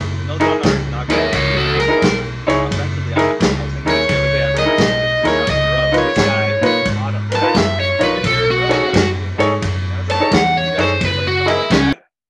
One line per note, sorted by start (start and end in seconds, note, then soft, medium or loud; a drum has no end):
0.00 0.49 F#1 medium
0.40 0.51 D#4 medium
0.40 0.52 E4 medium
0.40 0.52 G#4 medium
0.40 0.52 A#4 medium
0.40 snare soft
0.40 ride medium
0.63 1.00 C#2 medium
0.63 kick medium
0.63 snare loud
0.63 ride medium
1.08 1.27 D#2 medium
1.08 1.20 D#4 medium
1.08 1.21 E4 medium
1.08 1.21 G#4 medium
1.08 1.22 A#4 medium
1.08 1.33 C#5 medium
1.08 1.33 E5 medium
1.08 snare soft
1.08 ride medium
1.32 1.88 C#2 loud
1.32 1.55 A#4 medium
1.32 1.56 C#5 medium
1.32 kick medium
1.32 snare soft
1.32 ride medium
1.57 1.77 F#4 medium
1.57 1.78 A4 medium
1.77 1.83 G#4 soft
1.77 1.84 A#4 soft
1.77 2.17 A#4 medium
1.77 ride medium
1.81 snare soft
1.88 2.00 D#4 medium
1.88 2.00 E4 medium
1.88 2.01 G#4 medium
1.88 2.01 A#4 medium
2.02 2.39 B1 medium
2.02 kick medium
2.02 snare loud
2.02 ride medium
2.47 2.66 C#2 medium
2.47 2.59 D#4 medium
2.47 2.59 E4 medium
2.47 2.59 G#4 medium
2.47 2.59 C#5 medium
2.47 ride medium
2.51 snare soft
2.71 3.26 F#1 loud
2.71 kick medium
2.71 snare soft
2.71 ride medium
3.16 3.28 D#4 medium
3.16 3.28 E4 medium
3.16 3.28 G#4 medium
3.16 3.29 A#4 medium
3.16 ride medium
3.20 snare soft
3.40 3.77 C#2 medium
3.40 kick medium
3.40 snare loud
3.40 ride medium
3.85 4.03 D#2 medium
3.85 3.97 D#4 medium
3.85 3.97 E4 medium
3.85 3.98 G#4 medium
3.85 3.98 A#4 medium
3.85 ride medium
3.89 4.55 C#5 medium
3.89 snare soft
4.09 4.65 C#2 medium
4.09 kick medium
4.09 snare soft
4.09 ride medium
4.54 4.60 G#4 soft
4.54 4.61 A#4 medium
4.54 snare soft
4.54 ride medium
4.59 5.24 D#5 medium
4.65 4.77 D#4 medium
4.65 4.78 E4 medium
4.65 4.78 G#4 medium
4.65 4.78 A#4 medium
4.78 5.15 B1 medium
4.78 kick medium
4.78 snare loud
4.78 ride medium
5.23 5.42 D#2 medium
5.23 5.35 D#4 medium
5.23 5.36 E4 medium
5.23 5.36 G#4 medium
5.23 5.36 A#4 medium
5.23 snare soft
5.23 ride medium
5.27 5.48 C#5 medium
5.47 6.03 C#2 medium
5.47 5.94 D#5 medium
5.47 kick medium
5.47 snare soft
5.47 ride medium
5.92 6.04 D#4 medium
5.92 6.04 F4 medium
5.92 6.05 A#4 medium
5.92 6.05 B4 medium
5.92 snare soft
5.92 ride medium
5.98 6.63 C#5 medium
6.16 6.54 G#2 medium
6.16 kick medium
6.16 snare loud
6.16 ride medium
6.61 6.80 A#2 medium
6.61 6.73 D#4 medium
6.61 6.74 F4 medium
6.61 6.74 A#4 medium
6.61 6.74 B4 medium
6.61 snare soft
6.61 ride medium
6.66 6.87 C#5 medium
6.85 7.41 G#2 medium
6.85 kick medium
6.85 snare soft
6.85 ride medium
7.30 7.37 A#4 soft
7.30 7.38 B4 soft
7.30 snare soft
7.30 ride medium
7.35 7.56 A5 loud
7.41 7.54 D#4 medium
7.41 7.54 F4 medium
7.41 7.54 A#4 medium
7.41 7.54 B4 medium
7.54 7.92 F#2 medium
7.54 7.79 E5 medium
7.54 kick medium
7.54 snare loud
7.54 ride medium
7.80 8.01 C#5 medium
7.99 8.19 A#1 medium
7.99 8.11 D#4 medium
7.99 8.12 F4 medium
7.99 8.12 A#4 medium
7.99 8.12 C#5 medium
7.99 snare soft
7.99 ride medium
8.03 8.24 B4 medium
8.23 8.79 B1 loud
8.23 8.48 A4 medium
8.23 kick medium
8.23 snare soft
8.23 ride medium
8.51 8.71 F#4 medium
8.69 8.81 D#4 medium
8.69 8.81 G#4 medium
8.69 8.81 A4 medium
8.69 8.82 C#5 medium
8.69 snare soft
8.69 ride medium
8.73 9.09 F#4 medium
8.93 9.30 F#2 medium
8.93 kick medium
8.93 snare loud
8.93 ride medium
9.38 9.57 G#2 medium
9.38 9.50 D#4 medium
9.38 9.51 G#4 medium
9.38 9.51 A4 medium
9.38 9.51 C#5 medium
9.38 snare soft
9.38 ride medium
9.62 10.18 F#2 medium
9.62 kick medium
9.62 snare soft
9.62 ride medium
10.08 10.14 A4 soft
10.08 10.15 C#5 medium
10.08 10.32 A5 medium
10.08 snare soft
10.08 ride medium
10.20 10.31 D#4 medium
10.20 10.32 G#4 medium
10.20 10.32 A4 medium
10.20 10.32 C#5 medium
10.31 10.69 E2 medium
10.31 10.55 F#5 medium
10.31 kick medium
10.31 snare loud
10.31 ride medium
10.57 10.78 C#5 medium
10.78 10.96 F#2 medium
10.78 10.89 D#4 medium
10.78 10.89 G#4 medium
10.78 10.90 A4 medium
10.78 11.01 C5 medium
10.78 10.90 C#5 medium
10.78 snare soft
10.78 ride medium
11.01 11.56 F#1 loud
11.01 kick medium
11.01 snare soft
11.01 ride medium
11.05 11.25 B4 medium
11.27 11.48 F#4 medium
11.46 11.58 E4 medium
11.46 11.71 E4 medium
11.46 11.58 G#4 medium
11.46 11.59 A#4 medium
11.46 11.59 D#5 medium
11.46 snare soft
11.46 ride medium
11.70 11.93 C#2 medium
11.70 11.93 C#4 medium
11.70 kick medium
11.70 snare loud
11.70 ride medium